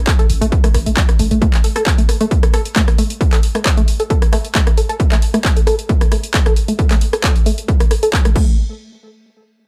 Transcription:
0.07 synth arpeggio sound A4, kick, clap, closed hi-hat
0.19 synth arpeggio sound A4, closed hi-hat
0.30 808-style bass A1, open hi-hat
0.41 808-style bass A1, synth arpeggio sound A3, closed hi-hat
0.52 kick, closed hi-hat
0.64 synth arpeggio sound A3, cross-stick, closed hi-hat
0.74 808-style bass A1, cross-stick, open hi-hat
0.86 808-style bass A1, synth arpeggio sound A3, closed hi-hat
0.97 synth arpeggio sound G3, kick, clap, closed hi-hat
1.09 cross-stick, closed hi-hat
1.19 808-style bass A1, synth arpeggio sound A3, open hi-hat
1.31 808-style bass A1, synth arpeggio sound A3, closed hi-hat
1.42 synth arpeggio sound A3, kick, closed hi-hat
1.54 clap, closed hi-hat
1.64 synth arpeggio sound A4, open hi-hat
1.76 synth arpeggio sound A4, cross-stick, closed hi-hat
1.86 kick, clap, closed hi-hat
1.98 synth arpeggio sound A3, closed hi-hat
2.09 cross-stick, open hi-hat
2.21 synth arpeggio sound A3, closed hi-hat
2.31 kick, closed hi-hat
2.43 synth arpeggio sound A4, cross-stick, closed hi-hat
2.54 synth arpeggio sound A4, cross-stick, open hi-hat
2.65 closed hi-hat
2.76 synth arpeggio sound A3, kick, clap, closed hi-hat
2.88 cross-stick, closed hi-hat
2.98 synth arpeggio sound A3, open hi-hat
3.10 closed hi-hat
3.21 synth arpeggio sound A4, kick, closed hi-hat
3.33 synth arpeggio sound A4, clap, closed hi-hat
3.43 open hi-hat
3.55 synth arpeggio sound A3, cross-stick, closed hi-hat
3.65 kick, clap, closed hi-hat
3.77 synth arpeggio sound A3, closed hi-hat
3.88 open hi-hat
4.00 synth arpeggio sound A4, closed hi-hat
4.10 synth arpeggio sound A4, kick, closed hi-hat
4.22 cross-stick, closed hi-hat
4.33 synth arpeggio sound A3, cross-stick, open hi-hat
4.45 closed hi-hat
4.55 synth arpeggio sound A3, kick, clap, closed hi-hat
4.67 cross-stick, closed hi-hat
4.77 synth arpeggio sound A4, open hi-hat
4.89 synth arpeggio sound A4, closed hi-hat
5.00 kick, closed hi-hat
5.12 synth arpeggio sound A3, clap, closed hi-hat
5.22 open hi-hat
5.34 synth arpeggio sound A3, cross-stick, closed hi-hat
5.45 kick, clap, closed hi-hat
5.56 synth arpeggio sound A4, closed hi-hat
5.67 synth arpeggio sound A4, cross-stick, open hi-hat
5.79 closed hi-hat
5.89 synth arpeggio sound A3, kick, closed hi-hat
6.01 cross-stick, closed hi-hat
6.12 synth arpeggio sound A3, cross-stick, open hi-hat
6.24 closed hi-hat
6.34 synth arpeggio sound A4, kick, clap, closed hi-hat
6.46 synth arpeggio sound A4, cross-stick, closed hi-hat
6.56 open hi-hat
6.68 synth arpeggio sound A3, closed hi-hat
6.79 kick, closed hi-hat
6.91 synth arpeggio sound A3, clap, closed hi-hat
7.01 open hi-hat
7.13 synth arpeggio sound A4, cross-stick, closed hi-hat
7.24 synth arpeggio sound A4, kick, clap, closed hi-hat
7.36 closed hi-hat
7.46 synth arpeggio sound A3, open hi-hat
7.58 closed hi-hat
7.68 synth arpeggio sound A3, kick, closed hi-hat
7.80 cross-stick, closed hi-hat
7.91 synth arpeggio sound A4, cross-stick, open hi-hat
8.03 synth arpeggio sound A4, closed hi-hat
8.13 kick, clap, closed hi-hat
8.25 synth arpeggio sound A3, cross-stick, closed hi-hat
8.36 synth arpeggio sound A3, kick, crash

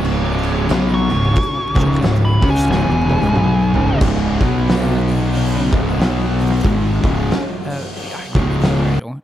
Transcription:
Already playing: fingered electric bass C#1, distorted electric guitar C#2 G#2 C#3
0.04 crash
0.43 crash
0.69 fingered electric bass B1, distorted electric guitar B2 F#3 B3, snare, crash
0.94 lead electric guitar C#6
1.10 fingered electric bass C#1, distorted electric guitar C#2 G#2, crash
1.36 kick, crash
1.75 fingered electric bass C#1, distorted electric guitar C#2 G#2 C#3, kick, crash
2.02 fingered electric bass C#1, distorted electric guitar C#2 G#2, snare, crash
2.25 lead electric guitar B5
2.42 fingered electric bass C#2, distorted electric guitar C#3 G#3 C#4, kick, crash
2.50 lead electric guitar G#5
2.70 fingered electric bass C#1, distorted electric guitar C#2 G#2, lead electric guitar G#5, snare
2.88 fingered electric bass E1, distorted electric guitar E2 B2 E3
3.09 high tom
3.22 fingered electric bass C#1, distorted electric guitar C#2 G#2, high tom
3.35 fingered electric bass B1, distorted electric guitar B2 F#3 B3, mid tom
3.74 fingered electric bass C#1, distorted electric guitar C#2 G#2 C#3, floor tom
3.88 floor tom
4.01 fingered electric bass C#1, distorted electric guitar C#2 G#2 C#3, kick, crash
4.40 fingered electric bass B1, distorted electric guitar B2 F#3 B3, kick, open hi-hat
4.68 snare, open hi-hat
5.08 open hi-hat
5.33 open hi-hat
5.72 fingered electric bass C#1, distorted electric guitar C#2 G#2 C#3, kick, open hi-hat
5.98 fingered electric bass B1, distorted electric guitar B2 F#3 B3, snare, open hi-hat
6.39 open hi-hat
6.64 fingered electric bass G#1, distorted electric guitar G#2 D#3 G#3, kick, open hi-hat
7.02 fingered electric bass C#1, distorted electric guitar C#2 G#2 C#3, kick, open hi-hat
7.30 snare, open hi-hat
7.70 open hi-hat
7.96 open hi-hat
8.35 fingered electric bass C#1, distorted electric guitar C#2 G#2 C#3, kick, open hi-hat
8.61 snare, open hi-hat

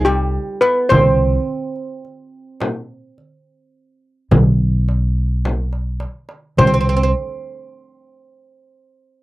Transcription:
Already playing: upright bass C2
0.05 oud G3, steel pan G4
0.34 darbuka ka
0.61 oud B3, steel pan B4
0.89 upright bass C2, oud C4, steel pan C5, darbuka dum, frame drum
1.76 darbuka ka
2.05 darbuka ka
2.60 darbuka tek, frame drum
3.18 darbuka ka
4.31 upright bass B1, darbuka dum, frame drum
4.89 darbuka tek
5.45 darbuka tek, frame drum
5.73 darbuka ka
6.00 darbuka tek
6.29 darbuka ka
6.57 upright bass C2, oud C4, steel pan C5, darbuka dum, frame drum
6.67 oud C4
6.74 oud C4
6.81 oud C4
6.89 oud C4
6.96 oud C4
7.03 oud C4

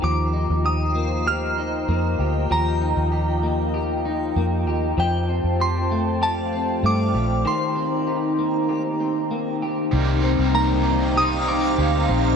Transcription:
Already playing: clean electric guitar A#3 D#4, ambient pad A#5
0.02 fingered electric bass D#2, clean electric guitar F3 G4, ambient pad F4 D#5 G5, synth bell D6
0.33 clean electric guitar D#4
0.50 fingered electric bass D#2
0.65 clean electric guitar G4, synth bell D#6
0.95 clean electric guitar A#3
1.27 clean electric guitar G4, synth bell F6
1.58 clean electric guitar D#4
1.89 fingered electric bass F2, clean electric guitar A#3
2.19 fingered electric bass D2, clean electric guitar G4
2.51 fingered electric bass D#2, clean electric guitar F3 G4, synth bell A#5
2.81 clean electric guitar D#4
2.97 fingered electric bass D#2
3.12 clean electric guitar G4
3.43 clean electric guitar A#3
3.74 clean electric guitar G4
4.05 clean electric guitar D#4
4.36 fingered electric bass F2, clean electric guitar A#3
4.67 fingered electric bass D#2, clean electric guitar G4
4.98 fingered electric bass F2, clean electric guitar F3 G4, ambient pad C5 A5, synth bell G5
5.29 clean electric guitar C4
5.44 fingered electric bass F2
5.60 clean electric guitar G4, synth bell C6
5.91 clean electric guitar A3
6.22 clean electric guitar G4, synth bell A5
6.53 clean electric guitar C4
6.83 fingered electric bass G2, clean electric guitar A3, synth bell D6
7.14 fingered electric bass A#1, clean electric guitar G4
7.44 clean electric guitar D#3 G4, ambient pad D#4 A#5, synth bell C6
7.76 clean electric guitar C4
8.07 clean electric guitar G4
8.39 clean electric guitar A#3
8.69 clean electric guitar G4
9.00 clean electric guitar C4
9.31 clean electric guitar A#3
9.62 clean electric guitar G4
9.92 fingered electric bass C2, overdriven electric guitar C3 G3 A#3, ambient pad D#4 C5 G5 A#5
9.97 overdriven electric guitar D#4
10.24 clean electric guitar C4
10.39 fingered electric bass C2
10.54 clean electric guitar A#3, synth bell A#5
10.85 clean electric guitar C4
11.16 overdriven electric guitar C3 G3 A#3 D#4, clean electric guitar G4, synth bell D#6
11.48 clean electric guitar C4, synth bell D6
11.77 fingered electric bass D2, overdriven electric guitar C3 G3 A#3 D#4, clean electric guitar G4
12.09 fingered electric bass A#1, clean electric guitar C4

